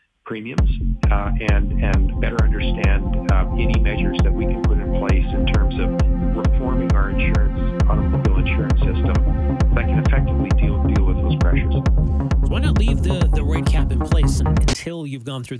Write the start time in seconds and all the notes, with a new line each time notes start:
0.58 F3 C4, kick
0.70 F1
0.81 F1
1.03 kick
1.15 F1
1.26 F1
1.49 kick
1.60 F1
1.71 F1
1.82 F1
1.94 kick
2.05 F1
2.16 F1
2.39 kick
2.50 F1
2.61 F1
2.84 kick
2.95 F1
3.06 F1
3.29 kick
3.40 F1
3.51 F1
3.63 F1
3.74 kick
3.86 F1
3.97 F1
4.19 kick
4.31 F1
4.42 F1
4.64 kick
4.76 F1
4.87 F1
5.09 kick
5.21 F1
5.32 F1
5.43 F1
5.54 kick
5.66 F1
5.77 F1
6.00 kick
6.11 F1
6.22 F1
6.45 kick
6.56 F1
6.67 F1
6.90 kick
7.01 F1
7.12 F1
7.24 F1
7.35 kick
7.46 F1
7.57 F1
7.80 kick
7.91 C#2 D#3
8.02 C#2
8.14 C#3
8.25 kick
8.36 C#2 C#3
8.47 C#2
8.59 D#3
8.70 kick
8.82 C#2 C#3
8.93 C#2
9.04 C#2 C#3
9.15 kick
9.27 C#2 D#3
9.38 C#2
9.49 C#3
9.60 kick
9.72 C#2 C#3
9.83 C#2
9.94 D#3
10.05 kick
10.17 C#2 C#3
10.28 C#2
10.40 C#3
10.51 kick
10.62 C#2 D#3
10.73 C#2
10.85 C#2 C#3
10.96 kick
11.07 C#2 C#3
11.18 C#2
11.30 D#3
11.41 kick
11.52 C#2 C#3
11.63 C#2
11.75 C#3
11.86 kick
11.97 C#2 D#3
12.08 C#2
12.20 C#3
12.31 kick
12.43 C#2 C#3
12.54 C#2
12.65 C#2 D#3
12.76 kick
12.88 C#2 C#3
12.99 C#2
13.10 C#3
13.21 kick
13.33 C#2 D#3
13.44 C#2
13.55 C#3
13.66 kick
13.78 C#2 C#3
13.89 C#2
14.01 D#3
14.12 kick
14.23 C#2 C#3
14.34 C#2
14.46 C#2 D#3
14.57 kick
14.68 C#2 C#3, snare